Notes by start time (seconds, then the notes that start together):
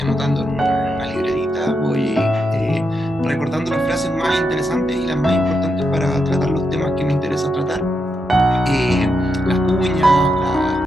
Already playing: F#2 C#3 E5
0.08 A3
0.59 C#4 F#5
1.15 F#4
1.67 A3
2.16 A2 E5
2.69 E3
3.19 B3
3.71 C#4 C#5
4.23 F#4 B5 C#6
4.29 F#6 A6
4.72 B3
5.24 F#2 E5
5.80 C#3
6.31 F#3
6.81 C#4
7.31 F#4
7.81 F#3
8.30 B1 F#5
8.88 F#2
9.46 F#3
10.03 C#4 B5
10.54 D#4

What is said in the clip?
anotando en, una libretita, voy eh, recordando las frases más interesantes y las más importantes para tratar los temas que me interesa tratar. Eh, las cuñas,